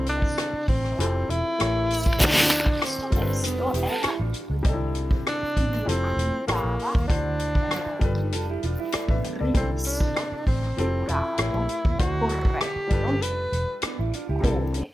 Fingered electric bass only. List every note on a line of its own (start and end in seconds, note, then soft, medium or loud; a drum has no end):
0.00 0.25 C2 medium
0.53 muted fingered electric bass stroke soft
0.68 0.93 A1 medium
0.99 1.23 F1 medium
1.29 1.41 E1 medium
1.61 2.21 A1 medium
2.21 2.70 D2 medium
2.98 muted fingered electric bass stroke soft
3.13 3.43 G1 medium
3.43 3.67 F1 medium
3.74 3.86 E1 medium
4.05 muted fingered electric bass stroke soft
4.20 4.32 A1 medium
4.50 4.62 C#2 medium
4.65 5.14 C2 loud
5.43 muted fingered electric bass stroke soft
5.57 5.81 A1 medium
5.87 6.12 F1 medium
6.16 6.29 E1 medium
6.48 6.61 A1 medium
6.64 6.76 A#1 medium
6.95 7.07 D#2 medium
7.10 7.59 D2 medium
7.86 muted fingered electric bass stroke soft
8.02 8.32 G1 medium
8.32 8.56 F1 medium
8.64 8.76 E1 medium
8.95 muted fingered electric bass stroke soft
9.08 9.21 A1 medium
9.41 9.53 C#2 medium
9.55 10.03 C2 medium
10.32 muted fingered electric bass stroke soft
10.47 10.71 A1 medium
10.78 11.02 F1 medium
11.09 11.21 E1 medium
11.39 11.50 A1 medium
11.54 11.66 A#1 medium
11.85 11.97 D#2 medium
12.00 12.48 D2 medium
12.76 muted fingered electric bass stroke soft
12.91 13.22 G1 medium
13.22 13.46 F1 medium
13.52 13.64 E1 medium
13.83 muted fingered electric bass stroke soft
13.99 14.11 A1 medium
14.29 14.41 C#2 medium
14.43 14.84 C2 medium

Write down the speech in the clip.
il testo che era circolato che questo testo era irto di errori, che quindi andava ehm, rivisto, depurato, corretto, come